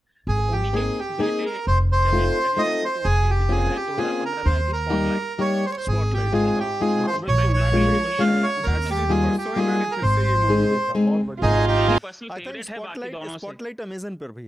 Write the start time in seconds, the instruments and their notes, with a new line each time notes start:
0.27 upright bass G#1, bandoneon G#4
0.53 bandoneon G4
0.73 steel-string acoustic guitar A#3 C4 D#4 G#4, bandoneon G#4
0.99 bandoneon G4
1.19 steel-string acoustic guitar A#3 C4 D#4 G#4, bandoneon G#4
1.46 bandoneon A#4
1.67 upright bass F1, bandoneon C5
1.92 bandoneon C5
2.12 steel-string acoustic guitar A3 C4 D#4 F4
2.57 steel-string acoustic guitar A3 C4 D#4 F4, bandoneon D#5
2.85 bandoneon C5
3.04 upright bass F1, bandoneon G#4
3.30 bandoneon G4
3.49 steel-string acoustic guitar A#3 C4 C#4 F4, bandoneon G#4
3.76 bandoneon G4
3.98 steel-string acoustic guitar A#3 C4 C#4 F4, bandoneon G#4
4.25 bandoneon A#4
4.46 upright bass D#2, bandoneon C5
4.73 bandoneon A#4
4.90 steel-string acoustic guitar G3 A#3 D#4 G4
5.38 steel-string acoustic guitar G3 A#3 D#4 G4, bandoneon C#5
5.66 bandoneon C5
5.71 bandoneon C#5
5.77 bandoneon C5
5.87 upright bass G#1, bandoneon G#4
6.14 bandoneon G4
6.32 steel-string acoustic guitar G#3 C4 D#4 F4, bandoneon G#4
6.60 bandoneon G4
6.81 steel-string acoustic guitar G#3 C4 D#4 F4, bandoneon G#4
7.07 bandoneon C5
7.28 upright bass A#1, bandoneon C#5
7.53 bandoneon C#5
7.72 steel-string acoustic guitar G#3 A#3 C#4 F4
8.19 steel-string acoustic guitar G#3 A#3 C#4 F4, bandoneon F5
8.43 bandoneon C#5
8.64 upright bass D#2, bandoneon A#4
8.91 bandoneon G4
9.09 steel-string acoustic guitar G3 A#3 D#4 F4, bandoneon G#4
9.38 bandoneon G4
9.56 steel-string acoustic guitar G3 A#3 D#4 F4, bandoneon G#4
9.91 bandoneon A#4
10.02 upright bass G#1, bandoneon C5
10.49 steel-string acoustic guitar G#3 C4 D#4 G#4
10.95 steel-string acoustic guitar G#3 C4 D#4 G#4
11.40 upright bass G#1, bandoneon D#4 G#4, violin F4
11.68 bandoneon D#4 G4
11.88 steel-string acoustic guitar A#3 C4 D#4 G#4, bandoneon D#4 G#4